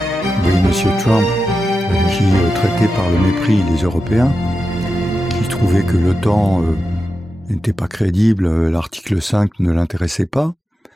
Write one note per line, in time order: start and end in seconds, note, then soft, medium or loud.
0.00 0.66 C3 loud
0.00 0.21 D#3 loud
0.00 2.33 G3 medium
0.00 0.65 C4 medium
0.00 0.21 D#4 loud
0.00 0.65 D#4 medium
0.00 0.66 C5 medium
0.00 0.11 D#5 medium
0.00 0.21 D#5 loud
0.00 0.21 G5 medium
0.00 0.32 C6 medium
0.12 0.52 D#5 medium
0.21 0.30 C2 medium
0.21 0.30 G3 loud
0.21 0.43 G3 loud
0.21 0.30 C4 medium
0.21 0.43 G4 loud
0.21 0.42 G5 loud
0.21 0.30 G5 loud
0.33 0.66 C6 loud
0.42 0.50 C2 loud
0.42 0.63 F3 loud
0.42 0.51 C4 medium
0.42 0.51 D#4 loud
0.42 0.53 F4 loud
0.42 0.63 F5 loud
0.42 0.64 F5 loud
0.42 1.06 G5 medium
0.54 0.66 D#5 loud
0.63 0.71 A#1 loud
0.63 1.47 A#2 loud
0.63 0.83 G3 loud
0.63 1.05 G3 loud
0.63 1.05 G4 loud
0.63 1.06 G5 loud
0.63 1.05 G5 loud
0.75 1.57 D4 medium
0.84 0.92 A#1 medium
0.84 0.93 D4 loud
0.84 1.36 D5 medium
0.96 1.78 G4 loud
1.05 1.13 A#1 loud
1.05 1.14 A#3 loud
1.05 1.47 A#3 loud
1.05 1.46 A#4 loud
1.05 1.27 G5 loud
1.05 1.47 A#5 loud
1.17 1.99 D6 loud
1.26 1.34 A#1 medium
1.26 1.35 D4 loud
1.26 1.89 G5 loud
1.38 1.67 D5 medium
1.47 1.55 A#1 loud
1.47 2.31 A#2 loud
1.47 1.67 G3 loud
1.47 1.88 G3 loud
1.47 1.88 G4 loud
1.47 1.88 G5 loud
1.59 2.42 D4 medium
1.68 2.21 D5 medium
1.79 2.33 G4 loud
1.89 1.97 A#1 medium
1.89 2.31 G3 loud
1.89 1.97 A#3 loud
1.89 2.30 G4 loud
1.89 2.30 G5 loud
1.89 2.11 G5 loud
1.89 2.31 G5 loud
2.01 4.02 D6 medium
2.10 2.18 A#1 medium
2.10 2.18 D4 medium
2.10 2.34 G5 medium
2.22 2.63 D5 loud
2.30 2.39 A#1 loud
2.30 4.03 A#2 loud
2.30 2.51 F3 loud
2.30 2.93 F3 loud
2.30 2.51 A#3 loud
2.30 2.93 F4 loud
2.30 2.94 F5 loud
2.30 2.93 F5 loud
2.43 3.24 D4 medium
2.53 2.61 A#1 medium
2.53 2.61 C4 medium
2.53 2.61 D4 medium
2.53 3.34 C5 medium
2.64 3.03 D5 medium
2.73 2.81 A#1 medium
2.73 2.81 A#3 medium
2.73 2.81 C4 medium
2.73 2.94 A#5 medium
2.84 3.67 C6 medium
2.93 3.01 A#1 medium
2.93 3.15 D#3 loud
2.93 3.02 C4 medium
2.93 3.02 D4 medium
2.93 3.14 D#4 loud
2.93 3.15 D#5 loud
2.93 3.56 A#5 medium
3.04 3.45 D5 medium
3.14 3.22 A#1 loud
3.14 3.57 D3 loud
3.14 3.34 F3 medium
3.14 4.07 F3 medium
3.14 3.34 A#3 loud
3.14 3.57 D4 loud
3.14 3.57 D5 loud
3.14 3.58 D5 loud
3.35 4.28 C5 medium
3.56 3.64 A#1 medium
3.56 3.79 F3 medium
3.56 3.64 A#3 medium
3.56 3.64 C4 medium
3.56 3.79 F4 loud
3.56 3.79 F5 medium
3.56 3.66 F5 medium
3.56 3.79 A#5 medium
3.69 7.40 C6 medium
3.78 3.86 A#1 medium
3.78 3.86 C4 medium
3.78 3.86 D4 medium
3.78 4.03 A#5 medium
3.90 4.02 D5 medium
3.99 6.99 F1 medium
3.99 4.07 F2 loud
3.99 7.91 F2 medium
3.99 6.99 F3 medium
3.99 6.98 A3 loud
3.99 6.98 F4 loud
3.99 6.99 F5 loud
3.99 7.01 F5 loud
4.08 4.15 F2 medium
4.08 7.91 F3 medium
4.15 4.23 F2 medium
4.15 7.15 C4 medium
4.22 4.30 F2 loud
4.22 7.21 A4 medium
4.29 4.37 F2 loud
4.29 7.28 C5 medium
4.36 4.44 F2 medium
4.36 7.35 A5 medium
4.45 4.52 F2 loud
4.52 4.59 F2 medium
4.59 4.66 F2 medium
4.66 4.73 F2 medium
4.74 4.80 F2 medium
4.80 4.87 F2 medium
4.87 4.94 F2 loud
4.94 5.01 F2 medium
5.01 5.08 F2 loud
5.08 5.15 F2 medium
5.15 5.22 F2 loud
5.22 5.29 F2 medium
5.30 5.37 F2 loud
5.37 5.44 F2 medium
5.44 5.51 F2 loud
5.51 5.58 F2 loud
5.58 5.65 F2 loud
5.65 5.72 F2 medium
5.72 5.79 F2 loud
5.80 5.87 F2 medium
5.87 5.94 F2 medium
5.94 6.00 F2 loud
6.00 6.07 F2 loud
6.07 6.15 F2 loud
6.15 6.22 F2 loud
6.22 6.29 F2 medium
6.29 6.36 F2 loud
6.36 6.43 F2 medium
6.43 6.50 F2 loud
6.50 6.57 F2 medium
6.57 6.64 F2 loud
6.64 6.71 F2 medium
6.71 6.78 F2 medium
6.78 6.85 F2 medium
6.85 6.92 F2 loud
6.92 6.99 F2 loud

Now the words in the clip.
Comme vous voyez M. Trump, mhm. qui euh, traitait par le mépris les Européens, qui trouvait que l'OTAN euh, n'était pas crédible, euh, l'article 5 ne l'intéressait pas,